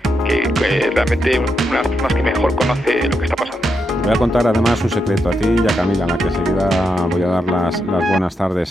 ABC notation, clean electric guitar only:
X:1
M:4/4
L:1/16
Q:"Swing 16ths" 1/4=117
K:Db
V:1 name="Clean electric guitar"
D z2 B, z A, A, z2 B, z C B, z2 C | D z E z E z2 D z2 C z B, z2 A, | G z2 E z D D z2 E z F E z2 F | G z E z D z2 D z2 B, z A, z2 A, |]